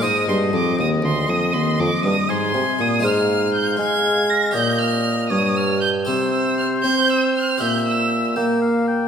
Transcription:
X:1
M:12/8
L:1/8
Q:3/8=79
K:Ablyd
V:1 name="Violin"
e' c' d' e' c' e' c' d' e' c'2 e' | [K:Cphr] f'2 g' a'2 b' g' f'2 e' f' g' | =e' e' f' g' e' f' g' e'2 z3 |]
V:2 name="Oboe"
e3 e6 a3 | [K:Cphr] f6 e3 d2 z | c6 =e3 g f g |]
V:3 name="Harpsichord"
[A,Ac]12 | [K:Cphr] [A,Fc]6 [Gd]6 | [Gc]6 [Gc]6 |]
V:4 name="Harpsichord" clef=bass
A,, G,, F,, E,, D,, F,, E,, F,, G,, A,, C, B,, | [K:Cphr] A,,3 A,3 B,,3 G,,3 | C,3 C3 B,,3 B,3 |]
V:5 name="Bassoon" clef=bass
A,, G,, F,, E,, D,, F,, E,, F,, G,, A,, C, B,, | [K:Cphr] A,,3 A,3 B,,3 G,,3 | C,3 C3 B,,3 B,3 |]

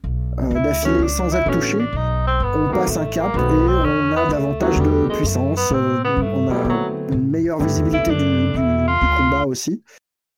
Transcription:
X:1
M:4/4
L:1/8
Q:"Swing" 1/4=127
K:Bm
V:1 name="Grand piano"
z3 [D,A,B,CF] z2 [D,A,B,CF] z | z3 [^D,A,B,=CF] z2 [D,A,B,CF] z | z3 [G,A,B,DF]3 z2 | z3 [F,A,B,=CE]3 z2 |
[A,B,DEG]4- [A,B,DEG] z3 |]
V:2 name="Tenor saxophone"
z2 E C D E C D | ^D =C B, _B, A, B, =B, C | C B, A, F, G, ^G, A, B, | =C B, A, G, F, z3 |
z E D2 E =F3 |]
V:3 name="Upright bass" clef=bass
B,,,2 D,,2 C,,2 A,,,2 | B,,,2 G,,, z A,,,2 B,,,2 | E,,2 D,,2 E,, z F,,2 | A,,2 G,, z D,2 A,, z |
(3G,, E,, D,, F,,2 E,,2 D,,2 |]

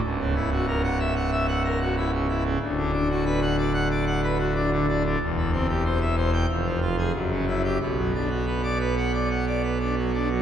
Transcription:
X:1
M:4/4
L:1/16
Q:1/4=93
K:Bm
V:1 name="Pipe organ"
C,, C, E F ^A f e f e f A F E C, E C, | D,, D, D F B f d f d f B F D D, D D, | E,, E, =C G =c e c g =F,, =F, =F _A ^F,, ^C, E G | B,, F, D F B d B f d f d B D F, D F, |]
V:2 name="Pipe organ" clef=bass
C,,,16 | D,,,16 | E,,,8 =F,,,4 ^F,,,4 | B,,,16 |]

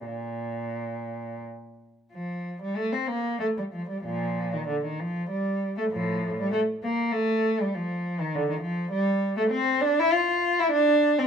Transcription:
X:1
M:3/4
L:1/16
Q:1/4=97
K:Bb
V:1 name="Cello" clef=bass
B,,8 z4 | F,3 G, A, C B,2 A, G, F, G, | [B,,F,]3 E, D, E, F,2 G,3 A, | [A,,F,]3 G, A,2 B,2 A,3 G, |
F,3 E, D, E, F,2 G,3 A, | [K:Dm] C2 D E F3 E D3 C |]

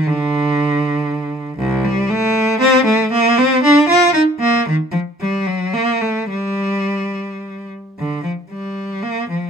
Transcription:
X:1
M:6/8
L:1/8
Q:3/8=77
K:Dphr
V:1 name="Cello" clef=bass
D,6 | [K:Gm] C,, G, A,2 C A, | B, C D F E B, | E, F, G, ^F, B, A, |
G,4- G, z | D, F, G,2 B, F, |]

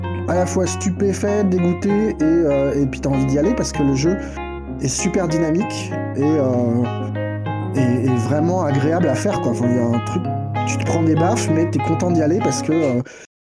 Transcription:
X:1
M:6/4
L:1/8
Q:1/4=194
K:Db
V:1 name="Marimba"
b z f z b z3 b z c z | a z e z a z3 a z c z | a z e z a z3 a z c z | a z e z a z g z a z c z |
a z e z a z g z a z c z | a z e z a z f z a z _c z | a z e z a z f z a z _c z |]
V:2 name="Violin"
z8 f z3 | z8 e z3 | z8 e z3 | z8 e z3 |
z8 e z3 | z8 e z3 | z8 e z3 |]
V:3 name="Clean electric guitar"
c z D z G z3 G z F z | c z D z F z3 F z E z | c z D z F z3 F z E z | c z D z G z3 G z E z |
c z D z G z3 G z E z | d z E z A z3 A z F z | d z E z A z3 A z F z |]
V:4 name="Grand piano" clef=bass
F, G, F, z3 C, z B, C z2 | E, F, E, z3 C, z A, C z2 | E, F, E, z3 C, z A, C z2 | E, G, E, z2 A, C, z A, C z2 |
E, G, E, z2 A, C, z A, C z2 | F, A, F, z2 _C D, z C D z2 | F, A, F, z2 _C D, z C D z2 |]
V:5 name="Double bass" clef=bass
G,,12 | D,,12- | D,,12 | A,,12- |
A,,12 | A,,12- | A,,12 |]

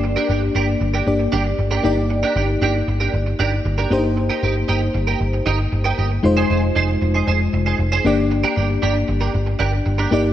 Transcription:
X:1
M:4/4
L:1/16
Q:1/4=116
K:Gphr
V:1 name="Clean electric guitar"
z [DGB] [DGB] z [DGB] z2 [DGB] z2 [DGB] z2 [DGB] [DGB] z | z [DGB] [DGB] z [DGB] z2 [DGB] z2 [DGB] z2 [DGB] [EGB] z | z [EGB] [EGB] z [EGB] z2 [EGB] z2 [EGB] z2 [EGB] [EGB] z | z [EAc] [EAc] z [EAc] z2 [EAc] [EAc] z2 [EAc] z [EAc] [DGB] z |
z [DGB] [DGB] z [DGB] z2 [DGB] z2 [DGB] z2 [DGB] [DGB] z |]
V:2 name="FM electric piano"
[B,DGd]8 [B,DGd]6 [B,EGd]2- | [B,EGd]12- [B,EGd]2 [B,DEGc]2- | [B,DEGc]12- [B,DEGc]2 z2 | [A,EFc]12- [A,EFc]2 [B,DGd]2- |
[B,DGd]12- [B,DGd]2 [B,EGd]2 |]
V:3 name="Picked electric bass" clef=bass
G,,,2 G,,,2 G,,,2 G,,,2 G,,,2 G,,,2 G,,,2 G,,,2- | G,,,2 G,,,2 G,,,2 G,,,2 G,,,2 G,,,2 G,,,2 G,,,2- | G,,,2 G,,,2 G,,,2 G,,,2 G,,,2 G,,,2 G,,,2 G,,,2 | F,,,2 F,,,2 F,,,2 F,,,2 F,,,2 F,,,2 F,,,2 G,,,2- |
G,,,2 G,,,2 G,,,2 G,,,2 G,,,2 G,,,2 G,,,2 G,,,2 |]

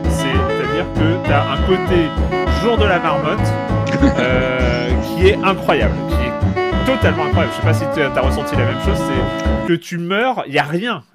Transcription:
X:1
M:4/4
L:1/8
Q:1/4=198
K:A
V:1 name="Tenor saxophone"
z E =G A A z3 | E3 F E2 z F | E2 C B, C A, B,2 | A, C C E4 z |
z8 | D2 z F E3 F | E2 D C D3 D | C E2 E4- E |]
V:2 name="Steel-string acoustic guitar"
[A,,E,A,CE] [A,CE] [A,,E,A,CE] [A,CE] [E,A,CE] [A,CE] [A,,E,A,CE] [A,CE] | [A,,E,A,CE] [A,CE] [A,,E,A,CE] [A,CE] [E,A,CE] [A,CE] [A,,E,A,CE] [A,CE] | [A,,E,A,CE] [A,CE] [A,,E,A,CE] [A,CE] [E,A,CE] [A,CE] [A,,E,A,CE] [A,CE] | [A,,E,A,CE] [A,CE] [A,,E,A,CE] [A,CE] [E,A,CE] [A,CE] [A,,E,A,CE] [A,CE] |
[A,,E,A,CE] [A,CE] [A,,E,A,CE] [A,CE] [E,A,CE] [A,CE] [A,,E,A,CE] [A,CE] | [D,A,DF] [A,DF] [D,A,DF] [A,DF] [D,A,DF] [A,DF] [D,A,DF] [A,DF] | [D,A,DF] [A,DF] [D,A,DF] [A,DF] [D,A,DF] [A,DF] [D,A,DF] [A,DF] | [A,,E,A,CE] [A,CE] [A,,E,A,CE] [A,CE] [E,A,CE] [A,CE] [A,,E,A,CE] [A,CE] |]
V:3 name="Upright bass" clef=bass
D,, z E,, z C,, F,,, A,,, z | A,,, z C,, z F,,, z C,, z | D,, z E,, z C,, F,,, A,,, z | A,,, z C,, z F,,, z C,, z |
D,, z E,, z C,, F,,, C,, z | D,, z F,, z B,,, z F,, z | F,, z A,, z F,, B,,, D,, z | A,,, z C,, z F,,, z C,, z |]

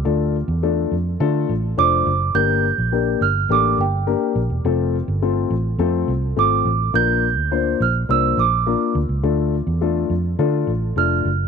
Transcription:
X:1
M:4/4
L:1/16
Q:1/4=104
K:Dm
V:1 name="Celesta"
z12 d'4 | g'6 f'2 d'2 g4 z2 | z12 d'4 | g'6 f'2 e'2 d'4 z2 |
z12 f'4 |]
V:2 name="Upright piano"
[A,DFA]2 z2 [A,DFA]2 z2 [A,DFA]2 z2 [A,DFc]2 z2 | [B,DGB]2 z2 [B,DGB]2 z2 [B,DGA]2 z2 [B,DGB]2 z2 | [A,CFA]2 z2 [A,CFA]2 z2 [A,CFA]2 z2 [A,CFA]2 z2 | [B,DFB]2 z2 [B,DFc]2 z2 [B,DFc]2 z2 [B,DFB]2 z2 |
[A,DFA]2 z2 [A,DFA]2 z2 [A,DFA]2 z2 [A,DFA]2 z2 |]
V:3 name="Fingered electric bass" clef=bass
D,,3 E,,3 F,,2 D,2 A,,,2 F,,,2 _G,,,2 | G,,,3 B,,,3 G,,,2 A,,,2 G,,,3 z B,,, E,,, | F,,,3 G,,,3 A,,,2 F,,2 C,,2 _A,,,2 =A,,,2 | B,,,3 D,,3 B,,,2 C,,2 B,,,3 z D,, _D,, |
D,,3 E,,3 F,,2 D,2 A,,,2 F,,,2 _G,,,2 |]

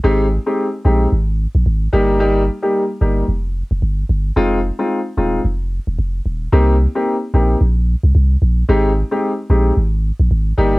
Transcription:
X:1
M:4/4
L:1/16
Q:"Swing 16ths" 1/4=111
K:Ablyd
V:1 name="Grand piano"
[A,CEG]2 z [A,CEG] z2 [A,CEG]2 z6 [G,B,EG]2 | [G,B,EG]2 z [G,B,EG] z2 [G,B,EG]2 z8 | [A,CEF]2 z [A,CEF] z2 [A,CEF]2 z8 | [B,CEG]2 z [B,CEG] z2 [B,CEG]2 z8 |
[A,CEG]2 z [A,CEG] z2 [A,CEG]2 z6 [G,B,EG]2 |]
V:2 name="Sub bass" clef=bass
A,,,3 z3 B,,,2 A,,,3 B,,, A,,,2 G,,,2- | G,,,3 z3 G,,,2 F,,,3 F,,, G,,,2 G,,,2 | F,,,3 z3 E,,,2 F,,,3 E,,, F,,,2 E,,,2 | C,,3 z3 B,,,2 B,,,3 C,, C,,2 B,,,2 |
A,,,3 z3 B,,,2 A,,,3 B,,, A,,,2 G,,,2 |]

